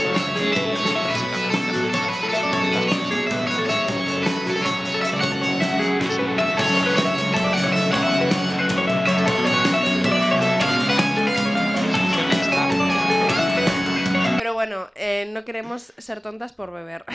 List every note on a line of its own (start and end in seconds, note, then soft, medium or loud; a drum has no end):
0.00 0.14 F#1 medium
0.00 0.16 F#2 medium
0.00 0.16 C#3 medium
0.00 0.15 F#3 medium
0.00 0.18 F#3 medium
0.00 0.18 A3 medium
0.00 0.18 C#4 medium
0.00 0.19 F#4 medium
0.00 0.17 A4 medium
0.00 0.16 C#5 medium
0.15 0.25 F#1 medium
0.15 0.57 F#2 medium
0.15 0.57 C#3 medium
0.15 0.38 F#3 medium
0.15 0.53 C#5 medium
0.15 0.37 E5 medium
0.15 snare medium
0.15 closed hi-hat medium
0.19 0.38 A3 loud
0.19 0.37 C#4 loud
0.19 0.36 F#4 loud
0.26 0.38 C#2 medium
0.36 0.45 F#2 medium
0.36 0.55 F#3 medium
0.36 0.56 A3 medium
0.36 0.57 C#4 medium
0.36 0.58 F#4 medium
0.36 0.56 G#4 medium
0.36 snare soft
0.36 closed hi-hat medium
0.53 0.65 F#1 medium
0.53 0.76 F#2 medium
0.53 0.94 F#3 medium
0.53 0.96 A3 medium
0.53 0.66 B4 medium
0.53 0.73 E5 medium
0.53 kick loud
0.53 closed hi-hat medium
0.58 0.96 C#4 medium
0.58 0.97 F#4 medium
0.66 0.75 E1 medium
0.66 0.75 A4 medium
0.73 0.85 B4 medium
0.73 0.91 C#5 medium
0.73 closed hi-hat medium
0.77 0.95 G#2 medium
0.85 1.02 E1 medium
0.85 0.96 A4 medium
0.85 snare medium
0.92 1.15 A2 medium
0.92 1.14 F#3 medium
0.92 1.12 C#5 medium
0.92 1.15 E5 medium
0.96 1.14 A3 medium
0.96 1.15 C#4 medium
0.96 1.15 F#4 medium
1.05 floor tom medium
1.10 1.53 B2 medium
1.10 1.49 B4 medium
1.14 1.23 B1 medium
1.14 1.53 F#3 medium
1.14 1.54 B3 medium
1.14 1.55 D4 medium
1.14 1.56 F#4 medium
1.14 1.34 C#5 medium
1.14 kick loud
1.14 closed hi-hat medium
1.34 1.51 B1 medium
1.34 1.53 A4 medium
1.34 closed hi-hat medium
1.50 1.93 B2 medium
1.50 1.92 F#3 loud
1.50 1.88 A4 medium
1.50 1.74 A4 medium
1.50 snare medium
1.50 closed hi-hat medium
1.54 1.75 B3 loud
1.54 1.73 D4 medium
1.54 1.73 F#4 loud
1.73 1.90 A1 medium
1.73 1.93 B3 medium
1.73 1.94 D4 medium
1.73 1.83 F#4 medium
1.73 1.95 F#4 medium
1.73 snare soft
1.73 closed hi-hat medium
1.83 1.94 A4 medium
1.90 2.32 F#3 medium
1.90 2.08 A4 medium
1.90 snare soft
1.90 closed hi-hat medium
1.94 2.10 A1 medium
1.94 2.33 B3 medium
1.94 2.33 D4 medium
1.94 2.35 F#4 medium
1.94 2.13 C#5 medium
1.94 kick loud
2.08 2.29 B4 medium
2.13 3.72 F#3 medium
2.13 closed hi-hat medium
2.23 2.33 A4 medium
2.29 2.53 F#3 medium
2.29 2.85 A4 medium
2.33 2.52 B3 medium
2.33 2.53 D4 medium
2.33 2.54 F#4 medium
2.33 2.43 E5 medium
2.33 closed hi-hat medium
2.43 2.74 F#2 medium
2.43 2.53 D5 medium
2.52 2.90 B2 medium
2.52 2.92 F#3 loud
2.52 2.92 B3 medium
2.52 2.92 D4 medium
2.52 2.93 F#4 medium
2.52 2.62 C#5 medium
2.52 kick loud
2.52 closed hi-hat medium
2.63 2.72 A4 medium
2.72 2.88 B1 medium
2.72 2.92 B4 medium
2.72 closed hi-hat medium
2.88 3.30 B2 medium
2.88 3.27 C#5 medium
2.88 3.11 D5 medium
2.88 snare loud
2.88 closed hi-hat medium
2.92 3.00 B1 medium
2.92 3.30 F#3 loud
2.92 3.12 B3 medium
2.92 3.12 D4 medium
2.92 3.11 F#4 loud
3.01 3.13 F#2 medium
3.11 3.19 B2 medium
3.11 3.30 B3 medium
3.11 3.31 D4 medium
3.11 3.32 F#4 medium
3.11 3.31 G#4 medium
3.11 closed hi-hat medium
3.27 3.49 B2 medium
3.27 3.68 F#3 medium
3.27 3.39 B4 medium
3.27 3.47 E5 medium
3.27 kick loud
3.27 closed hi-hat medium
3.31 3.39 B1 medium
3.31 3.68 B3 medium
3.31 3.69 D4 medium
3.31 3.70 F#4 medium
3.39 3.48 A1 medium
3.39 3.50 A4 medium
3.47 3.69 A2 medium
3.47 3.58 B4 medium
3.47 3.65 C#5 medium
3.47 closed hi-hat medium
3.58 3.74 A1 medium
3.58 3.69 A4 medium
3.66 3.88 G#2 medium
3.66 3.89 F#3 medium
3.66 3.87 B3 medium
3.66 4.27 C#5 medium
3.66 3.89 E5 medium
3.66 snare soft
3.66 closed hi-hat medium
3.70 3.88 D4 medium
3.70 3.90 F#4 medium
3.88 3.96 F#1 loud
3.88 4.27 F#2 medium
3.88 4.26 C#3 medium
3.88 4.28 F#3 medium
3.88 4.28 A3 medium
3.88 4.29 C#4 loud
3.88 4.29 F#4 loud
3.88 4.07 C#5 medium
3.88 kick loud
3.88 closed hi-hat medium
4.07 4.23 F#1 medium
4.07 4.25 A4 medium
4.07 closed hi-hat medium
4.23 5.22 F#2 medium
4.23 4.46 A4 medium
4.23 4.49 B4 medium
4.23 snare medium
4.23 closed hi-hat medium
4.27 4.66 C#3 medium
4.27 4.49 F#3 loud
4.27 4.47 A3 loud
4.27 4.47 C#4 loud
4.27 4.46 F#4 loud
4.45 4.62 E1 loud
4.45 4.64 F#3 medium
4.45 4.65 A3 medium
4.45 4.66 C#4 medium
4.45 5.25 E4 medium
4.45 4.56 F#4 medium
4.45 4.67 F#4 medium
4.45 closed hi-hat medium
4.50 4.63 A4 medium
4.56 4.66 A4 medium
4.62 5.03 F#3 medium
4.62 5.05 A3 medium
4.62 5.01 C#5 medium
4.62 4.85 C#5 medium
4.62 kick loud
4.66 4.82 E1 medium
4.66 5.05 C#4 medium
4.66 5.06 F#4 medium
4.66 snare soft
4.66 closed hi-hat loud
4.84 5.23 C#3 medium
4.84 closed hi-hat medium
4.94 5.04 A4 medium
5.02 5.22 F#3 medium
5.02 5.22 A3 medium
5.02 5.22 C#4 medium
5.02 6.39 A4 medium
5.02 5.07 E5 medium
5.02 5.13 E5 medium
5.02 closed hi-hat medium
5.06 5.23 F#4 medium
5.13 5.44 C#2 medium
5.13 5.23 D5 medium
5.21 5.60 F#2 medium
5.21 5.61 C#3 medium
5.21 5.61 F#3 medium
5.21 5.62 A3 medium
5.21 5.63 C#4 medium
5.21 5.62 F#4 medium
5.21 5.33 C#5 medium
5.21 6.34 F#5 medium
5.21 kick loud
5.21 closed hi-hat medium
5.32 5.42 A4 medium
5.42 5.58 F#1 medium
5.42 5.60 C#5 medium
5.42 closed hi-hat medium
5.60 5.70 F#1 medium
5.60 6.01 F#2 medium
5.60 6.01 C#3 loud
5.60 5.81 F#3 loud
5.60 5.81 A3 medium
5.60 5.80 C#4 loud
5.60 5.79 F#4 loud
5.60 5.81 E5 medium
5.60 snare loud
5.60 closed hi-hat medium
5.72 5.82 C#2 medium
5.79 5.89 F#2 medium
5.79 5.98 F#3 medium
5.79 5.99 A3 medium
5.79 6.00 C#4 medium
5.79 6.56 E4 medium
5.79 6.00 F#4 medium
5.79 5.99 G#4 medium
5.79 closed hi-hat medium
5.99 6.09 F#1 medium
5.99 6.36 F#3 medium
5.99 6.37 A3 medium
5.99 6.38 C#4 medium
5.99 6.39 F#4 medium
5.99 6.09 B4 medium
5.99 kick loud
5.99 snare medium
6.09 6.18 E1 medium
6.09 6.19 A4 medium
6.19 6.58 C#3 medium
6.19 6.28 B4 medium
6.19 mid tom medium
6.28 6.46 E1 medium
6.28 6.39 A4 medium
6.37 6.57 F#3 medium
6.37 6.57 A3 medium
6.37 6.57 C#4 medium
6.37 6.58 F#4 medium
6.37 6.56 A4 medium
6.37 6.58 E5 medium
6.37 6.59 E5 medium
6.37 floor tom medium
6.56 6.67 F#1 loud
6.56 7.90 F#2 medium
6.56 7.90 C#3 loud
6.56 7.92 F#3 medium
6.56 7.92 A3 medium
6.56 7.93 C#4 loud
6.56 6.77 A4 loud
6.56 6.95 C#5 medium
6.56 kick loud
6.56 crash loud
6.69 6.77 F#2 loud
6.77 6.94 E1 loud
6.77 6.87 C#5 medium
6.77 ride medium
6.86 7.06 B4 medium
6.96 7.05 F#1 loud
6.96 7.36 C#5 loud
6.96 snare loud
6.96 ride loud
7.05 7.15 E5 medium
7.15 7.33 C#2 medium
7.15 7.35 C#5 medium
7.15 snare soft
7.15 ride medium
7.34 7.52 F#1 loud
7.34 7.44 A4 medium
7.34 7.53 E5 loud
7.34 kick loud
7.34 snare soft
7.34 ride loud
7.44 7.64 D5 medium
7.53 7.72 F#5 loud
7.57 snare soft
7.57 ride medium
7.64 7.81 E1 loud
7.64 7.73 C#5 medium
7.73 7.93 A4 medium
7.73 7.91 E5 loud
7.73 snare soft
7.73 ride medium
7.91 8.02 C#2 loud
7.91 9.25 F#2 medium
7.91 9.25 C#3 loud
7.91 9.25 F#3 medium
7.91 9.26 A3 loud
7.91 9.28 C#4 loud
7.91 8.03 C#5 loud
7.91 8.65 F#5 loud
7.91 kick loud
7.95 ride loud
8.03 8.11 E2 medium
8.03 8.22 E5 medium
8.12 8.28 F#1 medium
8.12 ride medium
8.21 8.31 B4 medium
8.31 8.47 F#1 loud
8.31 8.50 C#5 medium
8.31 snare loud
8.31 ride loud
8.50 8.58 F#1 loud
8.50 8.59 A4 medium
8.50 ride medium
8.59 8.79 B4 medium
8.69 8.86 F#1 loud
8.69 kick loud
8.69 snare soft
8.69 ride loud
8.78 8.87 C#5 medium
8.87 8.97 B1 medium
8.87 9.07 E5 medium
8.87 ride medium
9.07 9.23 F#2 loud
9.07 9.17 C#5 medium
9.07 9.27 E5 medium
9.07 ride medium
9.17 9.24 A4 medium
9.26 9.35 B1 loud
9.26 10.59 B2 medium
9.26 10.60 F#3 loud
9.26 10.60 B3 loud
9.26 10.61 D4 loud
9.26 9.45 A4 loud
9.26 9.46 C#5 medium
9.26 kick loud
9.26 ride loud
9.38 9.45 B2 loud
9.45 9.62 A1 medium
9.45 9.54 C#5 medium
9.45 9.65 C#5 medium
9.45 ride medium
9.54 9.74 B4 medium
9.65 9.74 B1 loud
9.65 10.02 C#5 medium
9.65 snare loud
9.65 ride loud
9.74 9.83 E5 medium
9.83 10.00 F#2 medium
9.83 10.02 C#5 medium
9.83 snare soft
9.83 ride medium
10.02 10.20 B1 loud
10.02 10.11 A4 medium
10.02 kick loud
10.02 ride loud
10.06 10.62 E5 loud
10.12 10.31 D5 medium
10.22 ride medium
10.31 10.48 C2 loud
10.31 10.41 C#5 medium
10.41 10.60 A4 medium
10.41 ride medium
10.60 10.69 C#2 loud
10.60 11.93 C#3 medium
10.60 11.94 G#3 loud
10.60 11.94 B3 loud
10.60 11.95 F4 loud
10.60 10.69 C#5 loud
10.60 10.89 F5 loud
10.60 kick loud
10.60 ride loud
10.69 10.78 B2 medium
10.69 10.89 F5 medium
10.80 10.96 C#2 medium
10.80 ride medium
10.89 10.99 B4 medium
10.89 10.98 F#5 loud
10.99 11.14 C#2 loud
10.99 11.18 C#5 medium
10.99 11.26 G#5 loud
10.99 snare loud
10.99 ride loud
11.17 11.25 C#2 loud
11.17 11.27 A4 medium
11.17 ride medium
11.27 11.45 B4 medium
11.27 11.35 F5 loud
11.36 11.53 C#2 medium
11.36 11.77 F5 loud
11.36 kick loud
11.36 snare soft
11.36 ride loud
11.46 11.55 C#5 medium
11.55 11.64 F2 medium
11.55 11.74 F5 medium
11.55 ride medium
11.74 11.91 F2 medium
11.74 11.84 C#5 medium
11.74 ride medium
11.84 11.93 A4 medium
11.94 13.26 F#2 medium
11.94 12.03 F#2 loud
11.94 13.27 C#3 medium
11.94 13.29 F#3 loud
11.94 13.29 A3 medium
11.94 13.30 C#4 loud
11.94 12.13 A4 loud
11.94 kick loud
11.94 crash loud
12.04 12.12 F#3 loud
12.13 12.29 E2 loud
12.13 12.23 C#5 medium
12.13 ride medium
12.23 12.42 B4 medium
12.32 12.41 F#2 loud
12.32 12.50 E5 loud
12.32 snare loud
12.32 ride loud
12.42 12.52 E5 medium
12.52 12.68 C#2 loud
12.52 12.71 C#5 medium
12.52 12.70 G#5 loud
12.52 ride medium
12.70 12.87 F#2 loud
12.70 12.81 A4 medium
12.70 12.90 A5 loud
12.70 kick loud
12.70 ride loud
12.80 12.99 D5 medium
12.90 13.26 G#5 loud
12.90 ride medium
12.99 13.16 E2 loud
12.99 13.09 C#5 medium
13.10 13.29 A4 medium
13.10 ride medium
13.28 13.37 C#2 loud
13.28 14.40 F#2 medium
13.28 14.40 C#3 loud
13.28 14.40 F#3 medium
13.28 14.40 A3 loud
13.28 14.40 C#4 loud
13.28 13.38 C#5 loud
13.28 14.38 F#5 loud
13.28 kick loud
13.28 ride loud
13.38 13.46 E3 medium
13.38 13.58 E5 medium
13.49 13.64 F#2 loud
13.49 ride medium
13.57 13.67 B4 medium
13.67 13.83 F#2 loud
13.67 13.86 C#5 medium
13.67 snare loud
13.67 ride loud
13.86 13.94 F#2 loud
13.86 13.96 A4 medium
13.86 ride medium
13.96 14.15 B4 medium
14.06 14.22 F#2 loud
14.06 kick loud
14.06 ride loud
14.15 14.25 C#5 medium
14.25 14.33 B2 loud
14.25 14.40 E5 medium
14.25 ride medium